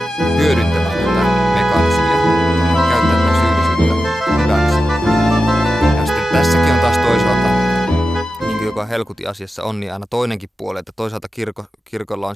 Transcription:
0.00 1.70 G#5 loud
0.18 0.93 E2 medium
0.18 0.94 E2 medium
0.18 0.93 E3 medium
0.18 0.93 G#3 medium
0.18 0.93 B3 medium
0.18 0.94 B3 medium
0.18 0.93 E4 medium
0.18 0.28 G#4 medium
0.18 0.94 G#4 medium
0.18 0.27 B4 medium
0.36 0.45 E4 medium
0.36 0.44 G#4 medium
0.53 0.63 A4 medium
0.53 0.61 C5 medium
0.71 0.88 G#4 medium
0.71 0.87 B4 medium
0.88 1.06 B4 medium
0.88 1.06 D5 medium
0.95 1.70 B1 medium
0.95 1.70 B1 loud
0.95 1.70 B2 medium
0.95 1.69 E3 medium
0.95 1.70 G#3 medium
0.95 1.70 B3 medium
0.95 1.71 B3 medium
0.95 1.70 E4 loud
0.99 1.71 G#4 medium
1.05 1.23 A4 medium
1.05 1.22 C5 medium
1.21 2.73 G#4 medium
1.21 2.71 B4 loud
1.73 1.96 E2 medium
1.73 1.96 E2 loud
1.73 1.96 E3 medium
1.73 1.96 G#3 medium
1.73 1.96 B3 medium
1.73 2.13 E4 medium
1.73 1.96 E4 medium
1.73 1.96 G#4 medium
1.73 2.00 G#5 medium
1.99 2.24 D2 medium
1.99 2.23 B5 loud
2.07 2.13 C#2 soft
2.07 2.17 G#4 medium
2.14 2.19 D2 medium
2.18 2.25 D#2 medium
2.24 2.98 E2 loud
2.24 2.98 E2 medium
2.24 2.98 E3 medium
2.24 2.98 A3 medium
2.24 2.98 C4 medium
2.24 2.98 E4 medium
2.24 2.61 A4 loud
2.24 3.29 B5 loud
2.28 2.99 E4 medium
2.75 3.74 C5 medium
2.75 3.73 E5 loud
3.00 3.74 E2 loud
3.00 3.75 E2 medium
3.00 3.02 E3 medium
3.00 3.75 E3 medium
3.00 3.74 A3 medium
3.00 3.74 C4 medium
3.00 3.75 C4 medium
3.00 3.74 E4 medium
3.04 3.76 A4 medium
3.27 3.52 A5 loud
3.52 4.25 C6 loud
3.77 4.00 E2 loud
3.77 4.00 E2 medium
3.77 4.00 E3 medium
3.77 3.99 A3 medium
3.77 3.99 C4 medium
3.77 4.00 C4 medium
3.77 3.99 E4 medium
3.77 4.00 A4 medium
4.04 4.20 A4 medium
4.04 4.19 C5 loud
4.21 4.36 C5 medium
4.21 4.36 E5 loud
4.27 5.01 D2 loud
4.27 5.01 D2 medium
4.27 5.01 D3 medium
4.27 5.00 F3 medium
4.27 5.01 A3 medium
4.27 5.01 D4 medium
4.27 5.01 F4 loud
4.27 6.33 A5 loud
4.31 5.02 A4 medium
4.37 4.45 B4 medium
4.37 4.45 D5 medium
4.54 4.70 D5 medium
4.54 4.70 F5 loud
4.71 4.78 C5 medium
4.71 4.79 E5 loud
4.89 4.96 B4 medium
4.89 4.96 D5 medium
5.02 5.77 A1 loud
5.02 5.77 A1 medium
5.02 5.77 A2 medium
5.02 5.76 F3 medium
5.02 5.76 A3 medium
5.02 5.77 A3 medium
5.02 5.77 D4 medium
5.02 5.77 F4 loud
5.02 5.29 F4 medium
5.02 5.28 A4 medium
5.06 5.78 A4 medium
5.30 5.38 A4 medium
5.30 5.38 D5 loud
5.48 5.63 C5 medium
5.48 5.63 E5 loud
5.64 5.80 B4 medium
5.64 5.80 D5 loud
5.80 6.02 D2 loud
5.80 6.03 D2 medium
5.80 6.03 D3 medium
5.80 6.02 F3 medium
5.80 6.02 A3 medium
5.80 6.03 A3 medium
5.80 6.02 D4 medium
5.80 6.03 D4 medium
5.80 6.03 F4 medium
5.80 5.92 A4 medium
5.80 6.03 A4 medium
5.80 5.93 C5 medium
6.07 7.84 G#4 medium
6.07 7.85 B4 loud
6.32 7.06 E2 loud
6.32 7.06 E2 medium
6.32 7.06 E3 medium
6.32 7.05 G#3 medium
6.32 7.06 G#3 medium
6.32 7.05 B3 medium
6.32 7.06 B3 medium
6.32 7.05 E4 loud
6.32 7.07 G#4 medium
6.32 6.83 G#5 medium
6.84 6.95 E5 medium
7.07 7.84 B1 loud
7.07 7.84 B1 medium
7.07 7.84 B2 medium
7.07 7.83 E3 medium
7.07 7.84 G#3 medium
7.07 7.84 B3 medium
7.07 7.85 B3 medium
7.07 7.84 E4 medium
7.07 7.89 G#5 medium
7.12 7.85 G#4 medium
7.87 8.10 E2 medium
7.87 8.10 E3 medium
7.87 8.10 G#3 medium
7.87 8.10 B3 medium
7.87 8.10 D4 medium
7.87 8.10 E4 medium
7.87 8.10 G#4 medium
7.87 8.40 B5 medium
8.14 8.21 G#4 medium
8.14 8.20 B4 medium
8.40 8.62 A1 medium
8.40 8.62 A3 medium
8.40 8.62 C4 soft
8.40 8.62 E4 medium
8.40 8.62 E4 soft
8.40 8.62 A4 medium
8.40 8.64 C5 medium
8.40 8.65 C6 medium

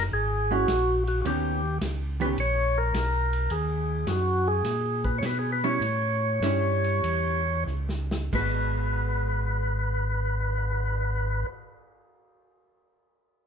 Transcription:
0.12 0.66 G#1 medium
0.12 0.53 G#4 medium
0.51 0.66 G#3 medium
0.51 0.67 C#4 medium
0.51 0.67 E4 medium
0.51 1.04 F#4 loud
0.68 1.23 A#1 medium
0.68 snare medium
0.68 hi-hat pedal medium
0.68 ride medium
1.07 1.21 F#4 medium
1.07 ride soft
1.22 1.79 D#2 medium
1.22 1.60 D#3 medium
1.22 1.25 F#4 medium
1.22 ride medium
1.26 1.60 B3 medium
1.26 1.60 C#4 medium
1.26 1.60 G4 medium
1.26 1.78 G4 medium
1.81 2.36 C#2 medium
1.81 snare medium
1.81 hi-hat pedal medium
1.81 ride medium
2.20 2.36 D#3 medium
2.20 2.36 B3 medium
2.20 2.37 C#4 medium
2.20 2.36 G4 medium
2.20 2.29 B4 loud
2.20 ride soft
2.38 2.92 A#1 medium
2.38 2.79 C#5 loud
2.38 ride medium
2.78 3.54 A#4 medium
2.94 3.49 B1 medium
2.94 snare medium
2.94 hi-hat pedal medium
2.94 ride medium
3.33 ride soft
3.50 4.06 D#2 medium
3.50 4.10 G#4 medium
3.50 ride medium
4.07 4.63 F#2 medium
4.07 4.48 F#4 medium
4.07 snare medium
4.07 hi-hat pedal soft
4.07 ride medium
4.48 5.07 G#4 medium
4.64 5.21 A#2 medium
4.64 snare soft
4.64 ride medium
5.04 5.18 B4 medium
5.04 kick soft
5.18 5.79 B2 medium
5.18 5.25 C#5 medium
5.23 5.38 B4 medium
5.23 snare medium
5.23 hi-hat pedal soft
5.23 ride medium
5.39 5.51 G#4 medium
5.52 5.65 B4 medium
5.64 5.80 G3 medium
5.64 5.80 C#4 medium
5.64 5.81 E4 medium
5.64 7.64 C#5 medium
5.64 ride soft
5.81 6.40 A2 medium
5.81 ride medium
6.41 7.01 G2 medium
6.41 7.39 G3 medium
6.41 7.39 C#4 medium
6.41 7.40 E4 medium
6.41 snare medium
6.41 hi-hat pedal medium
6.41 ride medium
6.84 ride soft
7.03 7.65 E2 medium
7.03 ride medium
7.66 8.30 C#2 medium
7.66 hi-hat pedal soft
7.89 snare soft
8.11 snare medium
8.33 11.44 G#1 medium
8.33 11.48 G#3 medium
8.33 11.50 B3 medium
8.33 11.50 F#4 medium
8.33 11.46 B4 medium
8.33 kick medium
8.33 crash medium
8.79 cymbal swell soft

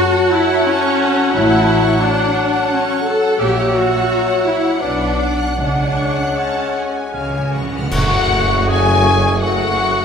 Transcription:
0.00 0.29 F#2 medium
0.00 3.36 F#3 medium
0.00 0.30 F#4 loud
0.00 0.31 F#4 medium
0.00 3.35 A4 medium
0.00 3.36 C#5 medium
0.00 3.36 F#5 medium
0.00 3.41 F#5 medium
0.00 0.16 A5 medium
0.00 3.11 A5 medium
0.14 0.32 F#5 medium
0.31 0.66 E4 medium
0.31 0.49 C#5 medium
0.47 0.65 F#5 medium
0.64 1.34 C#4 loud
0.64 1.34 C#4 medium
0.64 0.82 A5 medium
0.81 0.99 C#6 medium
0.97 1.15 A5 medium
1.15 1.33 F#5 medium
1.32 1.91 A1 medium
1.32 1.91 A2 medium
1.32 2.01 E4 loud
1.32 2.02 E4 medium
1.32 1.49 C#5 medium
1.50 1.68 F#5 medium
1.68 1.85 A5 medium
1.84 2.02 C#6 medium
2.00 2.53 D4 medium
2.00 2.71 D4 medium
2.00 2.19 A5 medium
2.18 2.36 F#5 medium
2.36 2.53 C#5 medium
2.54 2.71 F#5 medium
2.70 3.05 C#4 medium
2.70 2.89 A5 medium
2.89 3.06 C#6 medium
3.04 3.39 A4 medium
3.04 3.40 A4 medium
3.08 3.24 A5 medium
3.23 3.40 F#5 medium
3.38 3.98 A#1 medium
3.38 3.98 A#2 medium
3.38 5.25 F#3 medium
3.38 3.73 G4 medium
3.38 3.75 G4 medium
3.38 4.83 C#5 medium
3.38 4.80 C#5 medium
3.38 4.81 E5 medium
3.38 3.57 E5 medium
3.38 7.11 F#5 medium
3.38 6.26 F#5 medium
3.58 3.75 F#5 medium
3.73 4.45 F#4 medium
3.73 3.91 A#5 soft
3.92 4.10 C#6 soft
4.10 4.28 A#5 medium
4.28 4.46 F#5 soft
4.44 4.82 E4 medium
4.44 4.64 E5 medium
4.63 4.79 F#5 soft
4.79 5.46 B1 medium
4.79 5.46 B2 medium
4.79 5.57 D4 medium
4.79 5.56 D4 medium
4.79 5.31 B4 medium
4.79 5.58 D5 medium
4.79 5.31 D5 soft
4.79 4.99 F#5 soft
5.00 5.20 B5 soft
5.19 5.39 D6 soft
5.39 5.59 F#6 soft
5.57 6.25 C#2 medium
5.57 6.71 C#3 medium
5.57 6.25 C#3 soft
5.57 7.54 G#3 medium
5.57 6.35 D4 medium
5.57 7.54 C#5 medium
5.57 6.76 F#5 medium
5.57 7.15 F#5 medium
5.79 5.98 G#5 soft
5.97 6.17 C#6 soft
6.17 6.37 F#6 soft
6.36 7.14 C#4 soft
6.36 7.15 C#4 medium
6.36 6.73 A5 medium
6.36 6.57 C#6 soft
6.57 6.76 G#5 soft
6.75 6.96 F#5 soft
6.75 7.53 G#5 soft
6.95 7.15 G#5 soft
7.13 7.80 C#2 medium
7.13 7.21 C#3 soft
7.13 7.81 C#3 soft
7.13 7.72 C#5 soft
7.13 7.58 F5 soft
7.13 7.33 F5 soft
7.13 7.58 G#5 soft
7.22 7.29 C#3 soft
7.30 7.38 C#3 soft
7.36 7.46 C#3 soft
7.36 7.55 G#5 soft
7.47 7.54 C#3 soft
7.54 7.61 C#3 medium
7.54 7.92 F#5 medium
7.54 7.74 C#6 soft
7.63 7.70 C#3 medium
7.71 7.77 C#3 medium
7.78 7.87 C#3 medium
7.78 7.95 F6 soft
7.92 10.05 F#1 medium
7.92 10.05 F#2 medium
7.92 9.38 F#3 medium
7.92 9.38 A3 medium
7.92 9.39 C#4 medium
7.92 8.70 F#4 medium
7.92 9.38 F#4 medium
7.92 8.65 F#5 loud
7.92 9.38 C#6 medium
7.92 concert bass drum medium
7.92 crash medium
8.69 9.44 G#4 medium
8.69 9.42 G#5 loud
9.41 10.05 F#3 medium
9.41 10.05 A3 medium
9.41 10.05 C#4 medium
9.41 10.05 F#4 medium
9.41 10.05 F#5 medium
9.41 10.05 C#6 medium

